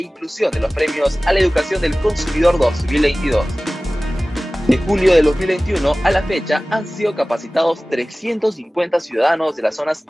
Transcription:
0.53 detuned saw bass D#1, synth drone D#3 F#3 A#3 F4, clean electric guitar D#4, synth stab D#4 A#4 D#5, kick, closed hi-hat
0.62 snare
0.70 kick, closed hi-hat
0.79 synth stab D#4 A#4 D#5, snare, closed hi-hat
0.88 clean electric guitar D#4, snare, closed hi-hat
0.97 cross-stick, closed hi-hat
1.05 detuned saw bass D#1, closed hi-hat, open hi-hat
1.14 closed hi-hat
1.23 clean electric guitar D#4, closed hi-hat, open hi-hat
1.40 detuned saw bass A#1, clean electric guitar F4, kick, closed hi-hat
1.58 clean electric guitar D#4, snare, closed hi-hat
1.75 detuned saw bass D#1, snare, closed hi-hat, open hi-hat
1.84 snare
1.92 synth stab D#4 A#4 D#5, clean electric guitar D#4, kick, closed hi-hat
2.01 snare
2.10 detuned saw bass D#1, clean electric guitar D#4, kick, closed hi-hat
2.19 synth stab D#4 A#4 D#5, snare, closed hi-hat
2.27 clean electric guitar D#4, snare, closed hi-hat
2.36 snare, closed hi-hat
2.45 clean electric guitar F4, closed hi-hat, open hi-hat
2.53 closed hi-hat
2.62 detuned saw bass D#2, clean electric guitar F#4, cross-stick, snare, closed hi-hat
2.71 snare
2.80 detuned saw bass A#1, kick, closed hi-hat
2.88 snare, closed hi-hat
2.97 detuned saw bass D#1, snare, closed hi-hat
3.06 kick, closed hi-hat
3.15 detuned saw bass D#1, clean electric guitar F4, closed hi-hat, open hi-hat
3.23 cross-stick
3.32 detuned saw bass D#1, synth stab D#4 A#4 D#5, clean electric guitar D#4, kick, closed hi-hat
3.41 snare
3.49 kick, closed hi-hat
3.58 synth stab D#4 A#4 D#5, snare, closed hi-hat
3.67 clean electric guitar D#4, snare, closed hi-hat
3.76 cross-stick, closed hi-hat
3.84 detuned saw bass D#1, closed hi-hat, open hi-hat
3.93 closed hi-hat
4.02 clean electric guitar D#4, closed hi-hat, open hi-hat
4.19 detuned saw bass A#1, clean electric guitar F4, kick, closed hi-hat
4.37 clean electric guitar D#4, snare, closed hi-hat
4.54 wobble bass D#1, snare, closed hi-hat, open hi-hat
4.63 snare
4.71 clean electric guitar D#4, synth stab D#4 A#4 D#5, kick, closed hi-hat
4.80 snare
4.89 detuned saw bass D#1, clean electric guitar D#4, kick, closed hi-hat
4.98 synth stab D#4 A#4 D#5, snare, closed hi-hat
5.06 clean electric guitar D#4, snare, closed hi-hat
5.15 snare, closed hi-hat
5.24 clean electric guitar F4, closed hi-hat, open hi-hat
5.41 clean electric guitar F#4, cross-stick, closed hi-hat
5.50 snare
5.59 detuned saw bass D#2, kick, snare, closed hi-hat
5.76 detuned saw bass F#1, snare, closed hi-hat
5.85 kick, snare
5.94 clean electric guitar F4, closed hi-hat, open hi-hat
6.02 cross-stick
6.11 detuned saw bass D#1, clean electric guitar D#4, synth stab D#4 A#4 D#5, kick, clap

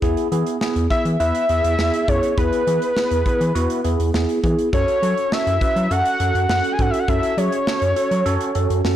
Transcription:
0.02 analog synth bass E2, tine electric piano B3 E4 G#4, kick, closed hi-hat
0.17 closed hi-hat
0.32 analog synth bass E3, tine electric piano B3 E4 G#4, closed hi-hat
0.47 closed hi-hat
0.61 tine electric piano B3 E4 G#4, snare
0.76 analog synth bass E2, closed hi-hat
0.90 tine electric piano B3 E4 G#4, analog synth lead E5, kick, closed hi-hat
1.05 analog synth bass E3, closed hi-hat
1.20 analog synth bass E2, tine electric piano B3 E4 B4, analog synth lead E5, closed hi-hat
1.35 closed hi-hat
1.49 analog synth bass E2, tine electric piano B3 E4 G#4, closed hi-hat
1.64 analog synth bass E2, closed hi-hat
1.79 analog synth bass E2, tine electric piano B3 E4 G#4, snare
1.94 closed hi-hat
2.08 analog synth bass F#2, tine electric piano B3 E4 G#4, analog synth lead C#5, kick, closed hi-hat
2.23 closed hi-hat
2.38 analog synth bass E2, tine electric piano B3 E4 G#4, analog synth lead B4, kick, closed hi-hat
2.53 closed hi-hat
2.67 analog synth bass E3, tine electric piano B3 E4 G#4, closed hi-hat
2.82 closed hi-hat
2.96 tine electric piano B3 E4 G#4, snare
3.11 analog synth bass E2, closed hi-hat
3.26 tine electric piano B3 E4 G#4, kick, closed hi-hat
3.41 analog synth bass E3, closed hi-hat
3.55 analog synth bass E2, tine electric piano B3 E4 F#4, closed hi-hat
3.70 closed hi-hat
3.85 analog synth bass E2, tine electric piano B3 E4 G#4, closed hi-hat
3.99 analog synth bass E2, closed hi-hat
4.14 analog synth bass E2, tine electric piano B3 E4 G#4, snare
4.29 closed hi-hat
4.43 analog synth bass E3, tine electric piano B3 E4 G#4, kick, closed hi-hat
4.59 closed hi-hat
4.73 analog synth bass F#2, tine electric piano C#4 F#4 A4, analog synth lead C#5, kick, closed hi-hat
4.88 closed hi-hat
5.02 analog synth bass F#3, tine electric piano C#4 F#4 A4, closed hi-hat
5.17 closed hi-hat
5.32 tine electric piano C#4 F#4 A4, analog synth lead E5, snare
5.47 analog synth bass F#2, closed hi-hat
5.61 tine electric piano C#4 F#4 B4, kick, closed hi-hat
5.76 analog synth bass F#3, closed hi-hat
5.91 analog synth bass F#2, tine electric piano C#4 F#4 A4, analog synth lead F#5, closed hi-hat
6.05 closed hi-hat
6.20 analog synth bass F#2, tine electric piano C#4 F#4 A4, closed hi-hat
6.35 analog synth bass F#2, closed hi-hat
6.49 analog synth bass F#2, tine electric piano C#4 F#4 A4, analog synth lead F#5, snare
6.64 closed hi-hat
6.72 analog synth lead G#5
6.79 analog synth bass G#2, tine electric piano C#4 F#4 A4, analog synth lead F#5, kick, closed hi-hat
6.90 analog synth lead E5, closed hi-hat
6.99 analog synth lead F#5
7.08 analog synth bass F#2, tine electric piano C#4 F#4 A4, analog synth lead E5, kick, closed hi-hat
7.23 closed hi-hat
7.37 analog synth bass F#3, tine electric piano C#4 F#4 G#4, analog synth lead C#5, closed hi-hat
7.52 closed hi-hat
7.67 tine electric piano C#4 F#4 A4, snare
7.82 analog synth bass F#2, closed hi-hat
7.96 tine electric piano C#4 F#4 A4, closed hi-hat
8.11 analog synth bass F#3, closed hi-hat
8.26 analog synth bass F#2, tine electric piano C#4 F#4 A4, closed hi-hat
8.41 closed hi-hat
8.55 analog synth bass F#2, tine electric piano C#4 F#4 A4, closed hi-hat
8.70 analog synth bass F#2, closed hi-hat
8.85 analog synth bass F#2, tine electric piano C#4 F#4 A4, snare

